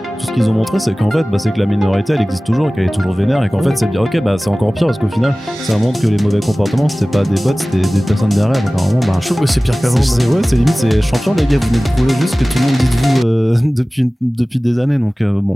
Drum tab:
HH |--------------------------------|--------------------------------|--------------------------------|x-x-o-x-x-x-o-x-x-x-o-x-x-x-o-x-|
SD |--------------------------------|--------------------------------|--------------------------------|o-------o-------o-------o-------|
T2 |--------------------------------|--------------------------------|--------------------------------|----o---o-----------------o-----|
CG |--------------------------------|--------------------------------|--------------------------------|----o-------o-----o-----o-----o-|
BD |--------------------------------|--------------------------------|--------------------------------|--------------------------------|

HH |x-x-o-o-x-x-o-x-x-x-o-x-x-x-o-x-|x-x-o-x-x-x-o-x-x-x-o-x-x-x-o-x-|x-x-o-o-x-x-o-x-x-x-o-x-x-x-o-x-|
SD |o-------o-------o-------o-------|o---o---o---o---o---o---o---o---|o-o-o-o-o-o-o-o-ooooooooooooooo-|
T2 |----o---o---------------------o-|----o---o-----------------o-----|----o---o---------------------o-|
CG |----o-------o-----o-----o-----o-|----o-------o-----o-----o-----o-|----o-------o-----o-----o-----o-|
BD |--------------------------------|o-------o-------o-------o-------|o---o---o-------o-------o-------|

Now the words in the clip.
tout ce qu'ils ont montré, c'est qu'en fait, bah, c'est que la minorité, elle existe toujours et qu'elle est toujours vénère et qu'en Ouais. fait, c'est bien, ok, bah c'est encore pire parce qu'au final, ça montre que les mauvais comportements, c'était pas des bots, c'était des personnes bien réelles, donc à un moment, bah. Je trouve que c'est pire qu'avant. C'est c'est- limite, c'est champion, les gars, vous venez de prouver juste que tout le monde dit de vous euh, depuis, depuis des années, donc euh, bon.